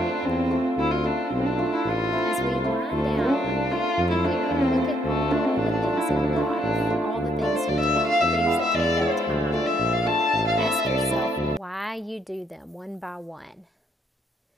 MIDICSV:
0, 0, Header, 1, 4, 480
1, 0, Start_track
1, 0, Tempo, 530035
1, 710, Time_signature, 2, 2, 24, 8
1, 10478, End_track
2, 0, Start_track
2, 0, Title_t, "Violin"
2, 0, Program_c, 0, 40
2, 0, Note_on_c, 0, 62, 79
2, 229, Note_on_c, 0, 60, 78
2, 243, Note_off_c, 0, 62, 0
2, 591, Note_off_c, 0, 60, 0
2, 717, Note_on_c, 0, 64, 88
2, 825, Note_on_c, 0, 65, 76
2, 838, Note_off_c, 0, 64, 0
2, 959, Note_on_c, 0, 62, 75
2, 973, Note_off_c, 0, 65, 0
2, 1192, Note_off_c, 0, 62, 0
2, 1198, Note_on_c, 0, 60, 79
2, 1312, Note_on_c, 0, 62, 72
2, 1325, Note_off_c, 0, 60, 0
2, 1562, Note_on_c, 0, 64, 76
2, 1575, Note_off_c, 0, 62, 0
2, 1583, Note_on_c, 0, 62, 67
2, 1597, Note_off_c, 0, 64, 0
2, 1624, Note_on_c, 0, 64, 73
2, 1638, Note_off_c, 0, 62, 0
2, 1698, Note_on_c, 0, 65, 81
2, 1711, Note_off_c, 0, 64, 0
2, 2411, Note_off_c, 0, 65, 0
2, 2637, Note_on_c, 0, 57, 67
2, 2863, Note_off_c, 0, 57, 0
2, 2878, Note_on_c, 0, 62, 83
2, 3362, Note_on_c, 0, 65, 96
2, 3375, Note_off_c, 0, 62, 0
2, 3714, Note_off_c, 0, 65, 0
2, 3720, Note_on_c, 0, 64, 79
2, 3844, Note_on_c, 0, 62, 79
2, 3858, Note_off_c, 0, 64, 0
2, 4085, Note_on_c, 0, 60, 92
2, 4098, Note_off_c, 0, 62, 0
2, 4445, Note_off_c, 0, 60, 0
2, 4580, Note_on_c, 0, 57, 78
2, 4812, Note_on_c, 0, 62, 77
2, 4826, Note_off_c, 0, 57, 0
2, 4932, Note_on_c, 0, 60, 78
2, 4946, Note_off_c, 0, 62, 0
2, 5051, Note_on_c, 0, 62, 87
2, 5064, Note_off_c, 0, 60, 0
2, 5164, Note_off_c, 0, 62, 0
2, 5170, Note_on_c, 0, 62, 77
2, 5405, Note_on_c, 0, 64, 72
2, 5419, Note_off_c, 0, 62, 0
2, 5509, Note_on_c, 0, 62, 69
2, 5523, Note_off_c, 0, 64, 0
2, 5579, Note_on_c, 0, 64, 62
2, 5593, Note_off_c, 0, 62, 0
2, 5652, Note_on_c, 0, 62, 59
2, 5665, Note_off_c, 0, 64, 0
2, 5728, Note_on_c, 0, 64, 63
2, 5742, Note_off_c, 0, 62, 0
2, 5803, Note_on_c, 0, 62, 55
2, 5817, Note_off_c, 0, 64, 0
2, 5877, Note_on_c, 0, 64, 60
2, 5891, Note_off_c, 0, 62, 0
2, 5958, Note_on_c, 0, 62, 88
2, 5972, Note_off_c, 0, 64, 0
2, 6247, Note_off_c, 0, 62, 0
2, 6722, Note_on_c, 0, 74, 75
2, 6805, Note_off_c, 0, 74, 0
2, 6805, Note_on_c, 0, 74, 51
2, 6843, Note_on_c, 0, 72, 77
2, 6856, Note_off_c, 0, 74, 0
2, 6959, Note_on_c, 0, 74, 88
2, 6973, Note_off_c, 0, 72, 0
2, 7061, Note_off_c, 0, 74, 0
2, 7066, Note_on_c, 0, 76, 88
2, 7294, Note_off_c, 0, 76, 0
2, 7311, Note_on_c, 0, 77, 104
2, 7430, Note_on_c, 0, 76, 91
2, 7443, Note_off_c, 0, 77, 0
2, 7554, Note_on_c, 0, 77, 97
2, 7568, Note_off_c, 0, 76, 0
2, 7794, Note_off_c, 0, 77, 0
2, 7804, Note_on_c, 0, 76, 89
2, 7923, Note_on_c, 0, 74, 102
2, 7937, Note_off_c, 0, 76, 0
2, 8162, Note_on_c, 0, 72, 77
2, 8176, Note_off_c, 0, 74, 0
2, 8397, Note_off_c, 0, 72, 0
2, 8623, Note_on_c, 0, 74, 78
2, 8749, Note_on_c, 0, 76, 80
2, 8762, Note_off_c, 0, 74, 0
2, 8995, Note_on_c, 0, 77, 88
2, 9008, Note_off_c, 0, 76, 0
2, 9119, Note_on_c, 0, 81, 99
2, 9133, Note_off_c, 0, 77, 0
2, 9472, Note_off_c, 0, 81, 0
2, 9485, Note_on_c, 0, 77, 84
2, 9587, Note_off_c, 0, 77, 0
2, 9595, Note_on_c, 0, 76, 84
2, 9835, Note_on_c, 0, 74, 82
2, 9848, Note_off_c, 0, 76, 0
2, 10188, Note_off_c, 0, 74, 0
2, 10478, End_track
3, 0, Start_track
3, 0, Title_t, "Hammered dulcimer"
3, 0, Program_c, 1, 15
3, 0, Note_on_c, 1, 57, 56
3, 0, Note_on_c, 1, 60, 51
3, 0, Note_on_c, 1, 65, 54
3, 98, Note_off_c, 1, 57, 0
3, 100, Note_off_c, 1, 60, 0
3, 103, Note_off_c, 1, 65, 0
3, 457, Note_on_c, 1, 57, 51
3, 457, Note_on_c, 1, 60, 54
3, 463, Note_on_c, 1, 65, 62
3, 583, Note_off_c, 1, 60, 0
3, 584, Note_off_c, 1, 57, 0
3, 587, Note_off_c, 1, 65, 0
3, 937, Note_on_c, 1, 57, 55
3, 944, Note_on_c, 1, 62, 52
3, 946, Note_on_c, 1, 65, 57
3, 1066, Note_off_c, 1, 57, 0
3, 1069, Note_off_c, 1, 62, 0
3, 1070, Note_off_c, 1, 65, 0
3, 1432, Note_on_c, 1, 62, 47
3, 1435, Note_on_c, 1, 57, 53
3, 1441, Note_on_c, 1, 65, 63
3, 1554, Note_off_c, 1, 62, 0
3, 1556, Note_off_c, 1, 57, 0
3, 1559, Note_off_c, 1, 65, 0
3, 1924, Note_on_c, 1, 57, 54
3, 1930, Note_on_c, 1, 60, 49
3, 1931, Note_on_c, 1, 64, 66
3, 2041, Note_off_c, 1, 57, 0
3, 2044, Note_off_c, 1, 60, 0
3, 2045, Note_off_c, 1, 64, 0
3, 2392, Note_on_c, 1, 57, 58
3, 2394, Note_on_c, 1, 60, 65
3, 2402, Note_on_c, 1, 64, 65
3, 2517, Note_off_c, 1, 57, 0
3, 2517, Note_off_c, 1, 60, 0
3, 2522, Note_off_c, 1, 64, 0
3, 2882, Note_on_c, 1, 57, 51
3, 2886, Note_on_c, 1, 65, 68
3, 2889, Note_on_c, 1, 62, 50
3, 3002, Note_off_c, 1, 57, 0
3, 3004, Note_off_c, 1, 65, 0
3, 3006, Note_off_c, 1, 62, 0
3, 3356, Note_on_c, 1, 57, 54
3, 3365, Note_on_c, 1, 62, 50
3, 3371, Note_on_c, 1, 65, 60
3, 3480, Note_off_c, 1, 57, 0
3, 3484, Note_off_c, 1, 62, 0
3, 3488, Note_off_c, 1, 65, 0
3, 3844, Note_on_c, 1, 57, 61
3, 3848, Note_on_c, 1, 60, 59
3, 3853, Note_on_c, 1, 65, 62
3, 3964, Note_off_c, 1, 57, 0
3, 3966, Note_off_c, 1, 60, 0
3, 3968, Note_off_c, 1, 65, 0
3, 4316, Note_on_c, 1, 57, 55
3, 4320, Note_on_c, 1, 60, 54
3, 4325, Note_on_c, 1, 65, 52
3, 4440, Note_off_c, 1, 57, 0
3, 4442, Note_off_c, 1, 60, 0
3, 4445, Note_off_c, 1, 65, 0
3, 4806, Note_on_c, 1, 57, 63
3, 4809, Note_on_c, 1, 62, 58
3, 4813, Note_on_c, 1, 65, 74
3, 4925, Note_off_c, 1, 57, 0
3, 4926, Note_off_c, 1, 62, 0
3, 4928, Note_off_c, 1, 65, 0
3, 5275, Note_on_c, 1, 57, 59
3, 5278, Note_on_c, 1, 62, 53
3, 5283, Note_on_c, 1, 65, 69
3, 5399, Note_off_c, 1, 57, 0
3, 5400, Note_off_c, 1, 62, 0
3, 5403, Note_off_c, 1, 65, 0
3, 5761, Note_on_c, 1, 57, 70
3, 5763, Note_on_c, 1, 62, 55
3, 5776, Note_on_c, 1, 65, 73
3, 5882, Note_off_c, 1, 57, 0
3, 5882, Note_off_c, 1, 62, 0
3, 5889, Note_off_c, 1, 65, 0
3, 6244, Note_on_c, 1, 57, 61
3, 6248, Note_on_c, 1, 62, 53
3, 6252, Note_on_c, 1, 65, 68
3, 6362, Note_off_c, 1, 57, 0
3, 6364, Note_off_c, 1, 62, 0
3, 6366, Note_off_c, 1, 65, 0
3, 6714, Note_on_c, 1, 57, 69
3, 6715, Note_on_c, 1, 62, 61
3, 6719, Note_on_c, 1, 65, 66
3, 6837, Note_off_c, 1, 57, 0
3, 6837, Note_off_c, 1, 62, 0
3, 6839, Note_off_c, 1, 65, 0
3, 7201, Note_on_c, 1, 57, 65
3, 7203, Note_on_c, 1, 62, 51
3, 7210, Note_on_c, 1, 65, 62
3, 7319, Note_off_c, 1, 57, 0
3, 7320, Note_off_c, 1, 62, 0
3, 7324, Note_off_c, 1, 65, 0
3, 7657, Note_on_c, 1, 56, 57
3, 7661, Note_on_c, 1, 59, 60
3, 7666, Note_on_c, 1, 64, 72
3, 7788, Note_off_c, 1, 59, 0
3, 7790, Note_off_c, 1, 64, 0
3, 8136, Note_off_c, 1, 56, 0
3, 8147, Note_on_c, 1, 56, 61
3, 8151, Note_on_c, 1, 59, 58
3, 8157, Note_on_c, 1, 64, 60
3, 8272, Note_off_c, 1, 59, 0
3, 8275, Note_off_c, 1, 64, 0
3, 8437, Note_off_c, 1, 56, 0
3, 8628, Note_on_c, 1, 57, 60
3, 8634, Note_on_c, 1, 62, 53
3, 8636, Note_on_c, 1, 65, 66
3, 8749, Note_off_c, 1, 57, 0
3, 8752, Note_off_c, 1, 62, 0
3, 8753, Note_off_c, 1, 65, 0
3, 9103, Note_on_c, 1, 62, 49
3, 9106, Note_on_c, 1, 57, 57
3, 9114, Note_on_c, 1, 65, 64
3, 9225, Note_off_c, 1, 62, 0
3, 9227, Note_off_c, 1, 57, 0
3, 9231, Note_off_c, 1, 65, 0
3, 9574, Note_on_c, 1, 57, 64
3, 9576, Note_on_c, 1, 60, 51
3, 9583, Note_on_c, 1, 64, 67
3, 9699, Note_off_c, 1, 57, 0
3, 9700, Note_off_c, 1, 60, 0
3, 9704, Note_off_c, 1, 64, 0
3, 10056, Note_on_c, 1, 57, 58
3, 10056, Note_on_c, 1, 60, 46
3, 10064, Note_on_c, 1, 64, 65
3, 10179, Note_off_c, 1, 57, 0
3, 10179, Note_off_c, 1, 60, 0
3, 10183, Note_off_c, 1, 64, 0
3, 10478, End_track
4, 0, Start_track
4, 0, Title_t, "Tuba"
4, 0, Program_c, 2, 58
4, 224, Note_on_c, 2, 40, 69
4, 515, Note_off_c, 2, 40, 0
4, 702, Note_on_c, 2, 38, 83
4, 995, Note_off_c, 2, 38, 0
4, 1187, Note_on_c, 2, 35, 77
4, 1479, Note_off_c, 2, 35, 0
4, 1677, Note_on_c, 2, 33, 86
4, 1966, Note_off_c, 2, 33, 0
4, 2156, Note_on_c, 2, 36, 81
4, 2446, Note_off_c, 2, 36, 0
4, 2640, Note_on_c, 2, 38, 87
4, 2929, Note_off_c, 2, 38, 0
4, 3120, Note_on_c, 2, 36, 78
4, 3409, Note_off_c, 2, 36, 0
4, 3597, Note_on_c, 2, 41, 99
4, 3887, Note_off_c, 2, 41, 0
4, 4081, Note_on_c, 2, 40, 78
4, 4370, Note_off_c, 2, 40, 0
4, 4564, Note_on_c, 2, 38, 87
4, 4852, Note_off_c, 2, 38, 0
4, 5041, Note_on_c, 2, 33, 86
4, 5330, Note_off_c, 2, 33, 0
4, 5517, Note_on_c, 2, 38, 98
4, 5806, Note_off_c, 2, 38, 0
4, 6003, Note_on_c, 2, 33, 87
4, 6290, Note_off_c, 2, 33, 0
4, 6484, Note_on_c, 2, 38, 76
4, 6770, Note_off_c, 2, 38, 0
4, 6957, Note_on_c, 2, 38, 85
4, 7244, Note_off_c, 2, 38, 0
4, 7440, Note_on_c, 2, 40, 79
4, 7725, Note_off_c, 2, 40, 0
4, 7918, Note_on_c, 2, 40, 87
4, 8203, Note_off_c, 2, 40, 0
4, 8396, Note_on_c, 2, 38, 88
4, 8681, Note_off_c, 2, 38, 0
4, 8867, Note_on_c, 2, 34, 86
4, 9154, Note_off_c, 2, 34, 0
4, 9355, Note_on_c, 2, 33, 88
4, 9639, Note_off_c, 2, 33, 0
4, 9822, Note_on_c, 2, 36, 79
4, 10109, Note_off_c, 2, 36, 0
4, 10296, Note_on_c, 2, 38, 83
4, 10478, Note_off_c, 2, 38, 0
4, 10478, End_track
0, 0, End_of_file